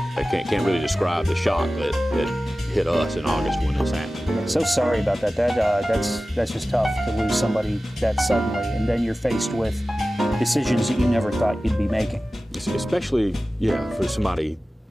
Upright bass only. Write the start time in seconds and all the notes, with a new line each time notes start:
Already playing: B2
0.22 C3
0.57 A#2
0.90 G2
1.23 F2
1.56 D#2
1.91 C#2
2.24 C2
2.58 A#1
2.91 G#1
3.25 G1
3.59 C2
3.93 D#2
4.26 G2
4.60 F2
4.93 C2
5.15 muted upright bass stroke
5.27 E2
5.61 F2
5.95 G#2
6.17 muted upright bass stroke
6.29 D#2
6.62 C2
6.96 C#2
7.29 A#1
7.51 muted upright bass stroke
7.63 B1
7.97 C#2
8.30 D#2
8.64 C2
8.98 A#1
9.31 D2
9.64 C#2
9.98 G#2
10.32 A#2
10.65 C3
10.86 muted upright bass stroke
10.99 G2
11.33 D#2
11.66 D2
11.98 A#1
12.32 A1
12.66 F1
13.00 G1
13.33 A1
13.67 G1
14.01 B1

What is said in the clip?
I can't can't really describe the shock that that hit us in August when this happened. Yeah, so sorry about that. That uh, that's that's just tough to lose somebody that suddenly, and then you're faced with decisions that you never thought you'd be making. Especially, yeah, for somebody